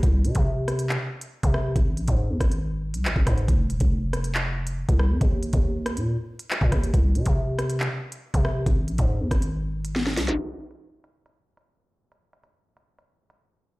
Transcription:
<<
  \new Staff \with { instrumentName = "808-style bass" } { \clef bass \time 4/4 \key ees \mixolydian \tempo 4 = 139 c,8 c16 c4. r4 c8. | aes,,8 bes,,16 aes,8 ees,16 aes,,4~ aes,,16 c,16 aes,,16 aes,,16 aes,8 | f,,8 ees,,16 f,,2~ f,,8 c,8 f,16 | ees,8. ees,4 bes,8 r4 bes,16 ees,8 |
c,8 c16 c4. r4 c8. | aes,,8 bes,,16 aes,8 ees,16 aes,,2 c,16 aes,,16 | r1 | r1 | }
  \new DrumStaff \with { instrumentName = "Drums" } \drummode { \time 4/4 <hh bd>8 hh16 <hh bd>16 r8 <hh ss>16 hh16 hc8. hh16 r16 <hh bd>16 ss8 | <hh bd>8 hh16 <hh bd>16 r8 <hh bd ss>16 hh16 r8. hh16 hc16 bd16 <hh bd ss>16 hh16 | <hh bd>8 hh16 <hh bd>16 r8 <hh ss>16 hh16 hc8. hh16 r16 <hh bd>16 ss8 | <hh bd>8 hh16 <hh bd>16 r8 <hh ss>16 hh16 r8. hh16 hc16 bd16 <hh bd ss>16 hh16 |
<hh bd>8 hh16 <hh bd>16 r8 <hh ss>16 hh16 hc8. hh16 r16 <hh bd>16 ss8 | <hh bd>8 hh16 <hh bd>16 r8 <hh bd ss>16 hh16 r8. hh16 sn16 sn16 <hh sn>16 <hh sn>16 | hh8 hh16 hh16 r8 hh8 hh8. hh16 r4 | hh8 hh16 hh16 r8 hh8 hh8. hh16 r4 | }
>>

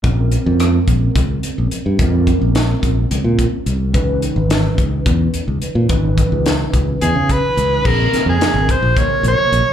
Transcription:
<<
  \new Staff \with { instrumentName = "Soprano saxophone" } { \time 7/8 \key des \lydian \tempo 4 = 108 r2. r8 | r2. r8 | r2. r8 | r2 aes'8 ces''4 |
bes'8. aes'8. c''8 des''8 des''4 | }
  \new Staff \with { instrumentName = "Tine electric piano" } { \time 7/8 \key des \lydian <aes c' des' bes'>2.~ <aes c' des' bes'>8 | <aes c' des' bes'>2.~ <aes c' des' bes'>8 | <fes des' ees' ces''>2.~ <fes des' ees' ces''>8 | <fes des' ees' ces''>2.~ <fes des' ees' ces''>8 |
<des bes c' aes'>8 <des bes c' bes'>4 r8 <c des bes bes'>4. | }
  \new Staff \with { instrumentName = "Fingered electric bass" } { \clef bass \time 7/8 \key des \lydian bes,,8. f,8. bes,,8 des,8 r16 bes,,16 r16 g,16 | f,8. bes,,8. bes,,8 des,16 bes,8 r16 c,8 | des,8. aes,,8. des,8 fes,8 r16 des,16 r16 bes,16 | aes,,8. des,8. des,8 fes,16 des8 r16 des,8 |
bes,,8 r16 f,16 r16 aes,,16 r16 bes,,16 r8 bes,,16 r16 bes,,16 r16 | }
  \new DrumStaff \with { instrumentName = "Drums" } \drummode { \time 7/8 <hh bd>8 hh8 <hh ss>8 <hh bd>8 <hh bd>8 hh8 hh8 | <hh bd>8 <hh bd>8 <hh sn>8 <hh bd>8 hh8 <hh bd>8 hh8 | <hh bd>8 hh8 <hh sn>8 <hh bd>8 <hh bd>8 hh8 hh8 | <hh bd>8 <hh bd>8 <hh sn>8 <hh bd>8 hh8 <hh bd>8 hh8 |
<cymc bd>8 <hh sn>8 <hh sn>8 <hh bd>8 <hh bd>8 hh8 hh8 | }
>>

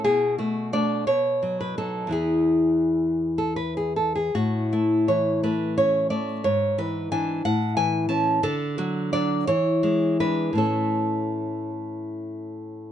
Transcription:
\new Staff \with { instrumentName = "Nylon-string guitar" } { \time 6/8 \key a \major \tempo 4. = 57 << { gis'8 fis'8 d''8 cis''8. b'16 a'8 | gis'4.~ gis'16 a'16 b'16 gis'16 a'16 gis'16 | fis'8 e'8 cis''8 b'8 cis''8 d''8 | cis''8 b'8 gis''8 fis''8 gis''8 a''8 |
a'8 fis'8 d''8 cis''4 b'8 | a'4. r4. | } \\ { b,8 a8 <a d'>8 b,8 fis8 <fis dis'>8 | <e, e e'>2. | a,8 a8 e8 a8 cis'8 a8 | gis,8 e8 <e d'>8 a,8 e8 <e cis'>8 |
d8 fis8 <fis d'>8 e8 gis8 <gis d'>8 | <a, a cis'>2. | } >> }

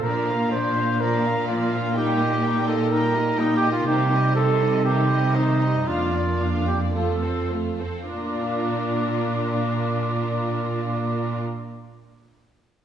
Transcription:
<<
  \new Staff \with { instrumentName = "Violin section" } { \time 4/4 \key bes \major \tempo 4 = 115 d''8 f''8 d''8 f''8 d''8 f''8 d''8 f''8 | g''8 ees''8 g''8 ees''8 g''8 ees''8 g''8 ees''8 | c''8 ees''8 c''8 ees''8 c''8 ees''8 c''8 ees''8 | f''8 d''8 f''8 d''8 a'8 c''8 a'8 c''8 |
bes'1~ | bes'1 | }
  \new Staff \with { instrumentName = "Trumpet" } { \time 4/4 \key bes \major bes'4 c''4 bes'4 f'4 | g'4. a'8 bes'4 \tuplet 3/2 { ees'8 g'8 f'8 } | g'4 a'4 g'4 ees'4 | f'4. g'8 a'4 r4 |
d''1~ | d''1 | }
  \new Staff \with { instrumentName = "Violin section" } { \time 4/4 \key bes \major d'8 f'8 d'8 f'8 d'8 f'8 d'8 f'8 | ees'8 g'8 ees'8 g'8 ees'8 g'8 ees'8 g'8 | ees'8 c'8 ees'8 c'8 ees'8 c'8 ees'8 c'8 | f'8 d'8 f'8 d'8 f'8 a'8 f'8 a'8 |
f'1~ | f'1 | }
  \new Staff \with { instrumentName = "French horn section" } { \time 4/4 \key bes \major << { d'1 | ees'1~ | ees'1 | d'2 f'4. r8 |
f'1~ | f'1 | } \\ { bes1~ | bes1 | g1 | bes2 c'4. r8 |
bes1~ | bes1 | } >> }
  \new Staff \with { instrumentName = "Viola section" } { \time 4/4 \key bes \major f8 bes8 f8 bes8 f8 bes8 f8 bes8 | g8 bes8 g8 bes8 g8 bes8 g8 bes8 | ees8 g8 ees8 g8 ees8 g8 ees8 g8 | d'8 bes8 d'8 bes8 a8 c'8 a8 c'8 |
d'1~ | d'1 | }
  \new Staff \with { instrumentName = "Cello section" } { \clef bass \time 4/4 \key bes \major bes,1~ | bes,1 | c1 | f,2.~ f,8 r8 |
bes,1~ | bes,1 | }
>>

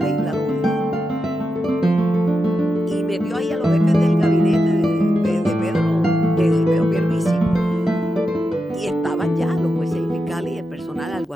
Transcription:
\new Staff \with { instrumentName = "Nylon-string guitar" } { \time 3/4 \key e \phrygian \tempo 4 = 99 << { f''8 e''8 g''8 f''8 \tuplet 3/2 { e''4 d''8 } | c''4. r4. | e''8 d''8 f''8 e''8 \tuplet 3/2 { d''4 c''8 } | d''8 c''8 f''8 a'8 b'8 c''8 |
d''8 c''8 \tuplet 3/2 { e''8. d''16 c''8 } b'8 a'8 | a'4 gis'4 r4 | } \\ { d16 a16 a'16 c'16 a16 c'16 a'16 c'8 a16 a'16 c'16 | f16 a16 a'16 d'16 a16 d'16 a'16 d'8 a16 a'16 d'16 | e16 gis16 gis'16 f'16 e'16 gis16 gis'16 f'8 gis16 gis'16 f'16 | a,16 a16 e16 e'16 e16 a16 e16 e'8 a16 e16 e'16 |
f16 a16 a'16 e'16 a16 e'16 a'16 e'16 d16 b16 d'16 f'16 | e16 b16 e'16 b16 e'16 b16 e'16 b8 e'16 b16 e'16 | } >> }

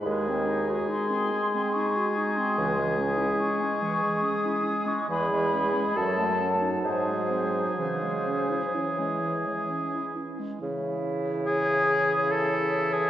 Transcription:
<<
  \new Staff \with { instrumentName = "Flute" } { \time 3/4 \key cis \minor \tempo 4 = 70 r4 bis''4 cis'''8. bis''16 | r4 cis'''4 dis'''8. cis'''16 | b''4 a''4 bis'4 | bis'4 cis''4 r4 |
cis''2. | }
  \new Staff \with { instrumentName = "Oboe" } { \time 3/4 \key cis \minor gis'2.~ | gis'2. | gis'4 a'8 r8 gis'4~ | gis'2~ gis'8 r8 |
r4 gis'4 a'8. gis'16 | }
  \new Staff \with { instrumentName = "Clarinet" } { \time 3/4 \key cis \minor gis16 bis16 dis'16 fis'16 dis'16 bis16 gis16 bis16 dis'16 fis'16 dis'16 bis16 | e16 gis16 cis'16 e'16 cis'16 gis16 e16 gis16 cis'16 e'16 cis'16 gis16 | e16 gis16 cis'16 gis16 fis16 a16 cis'16 dis'16 fis16 gis16 bis16 dis'16 | e16 gis16 cis'16 e'16 cis'16 gis16 e16 gis16 cis'16 e'16 cis'16 gis16 |
e'2. | }
  \new Staff \with { instrumentName = "French horn" } { \clef bass \time 3/4 \key cis \minor gis2.~ | gis2. | gis4 fis2~ | fis8 r8 e4. r8 |
e2. | }
  \new Staff \with { instrumentName = "Bassoon" } { \clef bass \time 3/4 \key cis \minor dis,4 r2 | cis,4 r2 | e,4 fis,4 gis,4 | cis4 r2 |
cis2. | }
>>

